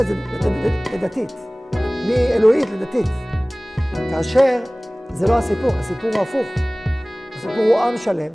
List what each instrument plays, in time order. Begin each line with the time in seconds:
Already playing: upright bass B1
0.00 muted trumpet A4
0.25 muted trumpet A4, cross-stick
0.38 upright bass B1, upright piano F#3 B3 C#4, kick, closed hi-hat
0.43 upright piano D#4 A4, muted trumpet F#4
0.68 kick
0.85 cross-stick, closed hi-hat
1.12 closed hi-hat
1.29 closed hi-hat
1.72 upright bass E2, upright piano F#3 B3 D#4, muted trumpet G#4, kick, closed hi-hat
1.76 upright piano E4 G4
1.84 upright piano G#4
2.16 kick, closed hi-hat
2.46 muted trumpet F#4
2.60 cross-stick, closed hi-hat
3.04 upright bass B1, kick, closed hi-hat
3.33 kick
3.50 muted trumpet G#4, closed hi-hat
3.77 muted trumpet G#4, kick, cross-stick
3.92 upright bass D#2, upright piano F#3 B3 D#4, muted trumpet B4, closed hi-hat
3.97 upright piano E4 F#4
4.38 cross-stick, closed hi-hat
4.65 closed hi-hat
4.83 closed hi-hat
5.09 upright bass F2
5.24 upright bass E2, upright piano F#3 B3 D#4, kick, closed hi-hat
5.28 upright piano E4 G#4, muted trumpet G#4
5.69 upright bass B1, kick, closed hi-hat
5.99 muted trumpet F#4
6.13 cross-stick, closed hi-hat
6.56 kick, closed hi-hat
6.86 kick
7.04 muted trumpet G#4
7.31 muted trumpet G#4
7.43 upright piano F#3 B3 D#5
7.47 upright piano E4 G#4, muted trumpet E4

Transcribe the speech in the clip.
את זה לדתית, מאלוהית לדתית. כאשר זה לא הסיפור, הסיפור הוא הפוך. הסיפור הוא עם שלם